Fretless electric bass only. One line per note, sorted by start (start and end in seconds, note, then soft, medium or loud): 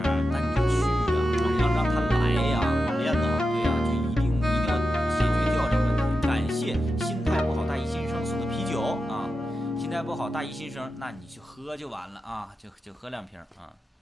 0.05 0.50 D#2 medium
0.56 1.01 A#1 medium
1.08 1.53 D#2 medium
1.59 2.04 A#1 medium
2.10 2.55 A#1 medium
2.62 2.84 D#2 medium
3.13 3.36 D#2 medium
3.64 4.10 D#2 medium
4.16 4.62 A#1 medium
4.68 5.13 D#2 medium
5.20 5.65 A#1 medium
5.71 6.17 A#1 medium
6.23 6.46 D#2 medium
6.74 6.97 D#2 medium
7.26 10.35 D#2 medium